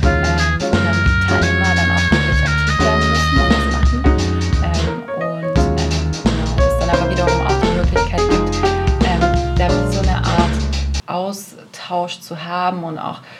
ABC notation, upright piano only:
X:1
M:4/4
L:1/16
Q:"Swing 16ths" 1/4=87
K:Ebm
V:1 name="Upright piano"
[G,A,DF]2 z [G,A,DF]2 z2 [A,DFG]4- [A,DFG] z4 | [G,A,DG]2 z [G,A,DF]2 z2 [A,DEG]4- [A,DEG] B d e d- | d z4 z d2 =c2 B =G =A2 B _A- | A2 =G3 F4 z6 z |]
V:2 name="Upright piano"
z16 | z16 | [G,A,DF]8 [B,D=E]6 z2 | [F,A,E]8 [^F,A,=D]6 z2 |]